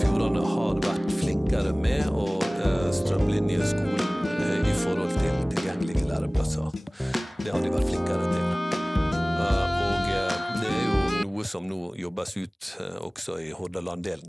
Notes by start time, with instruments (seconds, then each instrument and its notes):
Already playing: tine electric piano D#4 C5
0.03 analog synth bass A#1, tine electric piano F3 G#3 C4 D4 G4, kick, closed hi-hat, low conga
0.28 muted conga
0.42 closed hi-hat, high conga
0.68 analog synth bass G1
0.82 snare, clap, closed hi-hat, muted conga
1.08 analog synth bass D2, snare, high conga
1.22 analog synth bass D2, closed hi-hat, low conga
1.46 kick
1.60 closed hi-hat, muted conga
1.85 kick
2.00 closed hi-hat, high conga
2.24 snare, high conga
2.41 tine electric piano G#4 F5, snare, clap, closed hi-hat
2.65 analog synth bass C2, tine electric piano F4 D5, kick, muted conga, high conga
2.80 analog synth bass F#1, tine electric piano C5, open hi-hat, high conga
3.05 analog synth bass G1, tine electric piano D4 A#4
3.19 analog synth bass G#1, tine electric piano F3 A#3 C4 D#4 G#4, kick, closed hi-hat, muted conga, low conga
3.58 tenor saxophone D4, closed hi-hat, high conga
3.84 tenor saxophone C4
3.98 tenor saxophone D#4, snare, clap, closed hi-hat
4.24 tenor saxophone D4, snare, muted conga, high conga
4.38 analog synth bass G#1, tine electric piano F3 A#3 C4 D#4 G#4, closed hi-hat, low conga
4.62 analog synth bass G#1, tenor saxophone C4, kick
4.76 tenor saxophone A#3, closed hi-hat, muted conga
4.95 tenor saxophone D4
5.04 tenor saxophone C4
5.16 analog synth bass C2, kick, closed hi-hat, high conga
5.57 snare, clap, closed hi-hat
5.81 muted conga, high conga
5.95 analog synth bass D2, kick, closed hi-hat, high conga, low conga
6.35 analog synth bass D#2, kick, closed hi-hat, muted conga, low conga
6.74 closed hi-hat, high conga
7.00 analog synth bass C2
7.13 snare, clap, closed hi-hat, muted conga
7.39 analog synth bass F2, snare, high conga
7.53 analog synth bass F2, tine electric piano F3 A#3 C4 D#4 G4, closed hi-hat, low conga
7.78 kick
7.91 closed hi-hat, muted conga
7.95 tenor saxophone D#4
8.31 closed hi-hat, high conga
8.71 snare, clap, closed hi-hat, muted conga
8.95 analog synth bass D#2, kick, high conga
9.12 analog synth bass E2, tenor saxophone F4, closed hi-hat, high conga, low conga
9.50 analog synth bass F1, kick, closed hi-hat, low conga
9.75 muted conga
9.89 closed hi-hat, high conga
10.29 snare, clap, closed hi-hat, muted conga
10.55 snare, high conga
10.64 tenor saxophone F#4
10.69 analog synth bass F1, tine electric piano F3 G#3 C4 D#4 G4, tenor saxophone G4, closed hi-hat, low conga
10.94 analog synth bass F1, kick
11.07 tenor saxophone G#4, closed hi-hat, muted conga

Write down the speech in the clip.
Fjordane har vært flinkere med å uh, strømlinje skolen uh, i forhold til tilgjengelige læreplasser. Det har de vært flinkere til. Uh, og det er jo noe som nå jobbes ut også i Hordaland-delen.